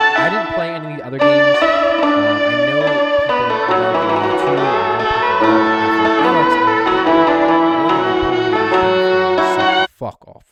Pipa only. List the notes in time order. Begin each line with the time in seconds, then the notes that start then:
Already playing: A4
0.18 E4
1.21 D4
1.54 F#4
1.62 E4
1.98 E4
2.03 D4
2.80 E4
2.87 D4
3.29 B3
3.50 A3
3.71 F#3
3.95 E3
4.02 E3
4.09 E3
4.16 E3
4.24 E3
4.31 E3
4.40 E3
4.47 E3
4.57 A3
4.99 A3
5.44 A3
6.05 A3
6.19 D4
6.25 B3
6.87 F#3
7.07 E3
7.27 D3
7.48 E3
7.89 F#3
8.55 A3
8.74 F#3
9.38 E4
9.60 F#4